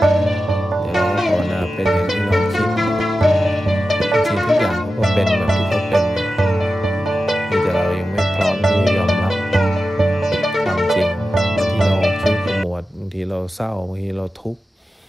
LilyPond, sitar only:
\new Staff \with { instrumentName = "Sitar" } { \time 7/4 \tempo 4 = 133 << { r8 d''8 d''8 r1 r4. | r8 d''8 d''8 r2 r8 d''8 r8 d''8 d''8 d''8 r8 | r8 d''8 d''8 d''8 r4 d''8 r2. r8 | r8 d''8 d''8 d''8 r1 r4 | } \\ { d'4. r8 f'8 d'4 r8 a'8 b'8 a'8 f'8 e'8 e'8 | d'4. d''16 b'16 a'16 e'16 f'16 d'16 e'16 f'16 r8 e''8 d''8 e''8 d''8 d''8 b'8 | a'4. r8 b'8 a'4 r8 e''8 d''8 e''8 d''8 d''8 b'8 | a'4. r16 b'16 d''16 a'16 f'16 a'16 b'16 d''16 r8 e''8 d''8 e''8 d''8 d''8 b'8 | } >> }